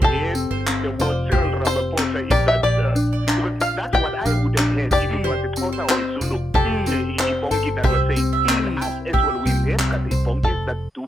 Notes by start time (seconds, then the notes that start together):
Already playing: C4 G4 C5
0.02 F1 G4 A4 C5, kick
0.35 C4, tambourine
0.51 G1 C5
0.67 C4, clap
0.99 F1 F4 C5 D5, tambourine
1.32 F1 G4 C5, kick
1.65 C4 C5, tambourine
1.98 C4, clap
2.30 A#1 G4 A#4 D5, kick, tambourine
2.48 E5
2.63 A#1 G4 D5
2.95 D4, tambourine
3.13 D5
3.27 D4, clap
3.60 F4 F5, tambourine
3.93 G4 D5 G5, kick
4.25 A#1 D4 F5, tambourine
4.58 D4, clap
4.91 F1 G4 D5, kick, tambourine
5.24 G4 C5
5.56 C4, tambourine
5.72 G1 C5
5.89 C4 C5, clap
6.21 F1 F4 D5, tambourine
6.54 F1 G4 A4 C5, kick
6.86 C4 C5, tambourine
7.19 C4 C5, clap
7.51 G1 A4 C5, tambourine
7.83 C2 G4 C5 E5, kick
8.16 C4, tambourine
8.33 E5
8.49 C4, clap
8.81 E4 G5, tambourine
9.13 G4 E5, kick
9.46 C2 C4 G5, tambourine
9.79 C4, clap
10.11 C2 C5, tambourine
10.43 F1 A4, kick